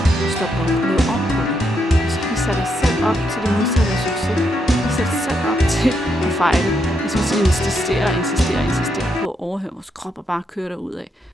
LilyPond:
<<
  \new Staff \with { instrumentName = "Synth pluck" } { \time 6/8 \key e \dorian \tempo 4. = 65 r16 g'16 fis''8 e'16 cis'8 b16 cis'16 d'8 e'16 | g'8 d'16 d'16 fis''8 g'16 e'8 d'16 a16 b16 | r16 g'16 fis'8 e'16 cis'8 b16 cis'16 d'8 e'16 | g'8 d'16 d'16 fis'8 g'16 e'8 d'16 a16 b16 |
r16 g'16 fis'8 e'16 cis'8 b16 cis'16 d'8 e'16 | }
  \new Staff \with { instrumentName = "Overdriven electric guitar" } { \time 6/8 \key e \dorian <e b e' g'>8 <e b e' g'>8 <e b e' g'>8 <e b e' g'>8 <e b e' g'>8 <e b e' g'>8 | <e b e' g'>8 <e b e' g'>8 <e b e' g'>8 <e b e' g'>8 <e b e' g'>8 <e b e' g'>8 | <fis b d' fis'>8 <fis b d' fis'>8 <fis b d' fis'>8 <fis b d' fis'>8 <fis b d' fis'>8 <fis b d' fis'>8 | <e g cis' e'>8 <e g cis' e'>8 <e g cis' e'>8 <e g cis' e'>8 <e g cis' e'>8 <e g cis' e'>8 |
<e g b e'>8 <e g b e'>8 <e g b e'>8 <e g b e'>8 <e g b e'>8 <e g b e'>8 | }
  \new Staff \with { instrumentName = "Clean electric guitar" } { \clef bass \time 6/8 \key e \dorian <d g b>2. | r2. | r2. | r2. |
r2. | }
  \new Staff \with { instrumentName = "Fingered electric bass" } { \clef bass \time 6/8 \key e \dorian e,8 r16 b,,8 r16 e16 g,16 b,,16 r16 a,16 r16 | e,8 r16 b,,8 r16 e16 g,16 b,,16 r16 fis,16 r16 | b,,8 r16 fis,8 r16 b,16 d,16 fis,16 r16 e,16 r16 | a,,8 r16 e,8 r16 a,16 d,16 e,16 r16 cis,16 r16 |
e,,8 r16 b,,8 r16 e,16 g,,16 b,,16 r16 a,,16 r16 | }
  \new DrumStaff \with { instrumentName = "Drums" } \drummode { \time 6/8 <cymc bd>8 cymr8 cymr8 <bd cymr sn>8 cymr8 cymr8 | <bd cymr>8 cymr8 cymr8 <bd cymr sn>8 cymr8 cymr8 | <cymc bd>8 cymr8 cymr8 <bd cymr sn>8 cymr8 cymr8 | <bd cymr>8 cymr8 cymr8 <bd cymr sn>8 cymr8 sn16 sn16 |
<cymc bd cymr>8 cymr8 cymr8 <bd cymr sn>8 cymr8 cymr8 | }
>>